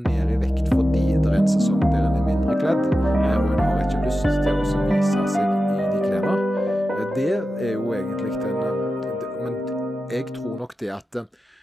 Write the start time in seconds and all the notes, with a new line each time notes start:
0.05 C2 D#3 C4 G4 A#4 D#5 F5
0.50 D#5
0.71 C2 C4 D5
0.93 D#4 C5
1.16 D#3
1.28 D5
1.37 G3 D#5
1.60 A#3
1.82 C2 D#3 C5 F5
2.26 D#5
2.48 C4 D5
2.70 D#4 C5
2.92 C2 D#3
3.04 D5
3.14 G3 D#5
3.36 A#3 C5
3.58 G1 D3 G3 B4 D5 F5
4.03 D#5
4.24 G1 D4 D5
4.46 B4 D5
4.58 F1
4.69 D3
4.80 C5
4.91 G3 D5
5.13 B3
5.35 F5
5.79 D#5
6.01 D5
6.23 B4
6.57 C5
6.67 D5
6.89 B4
7.11 C3 C4 A#4 C5 D#5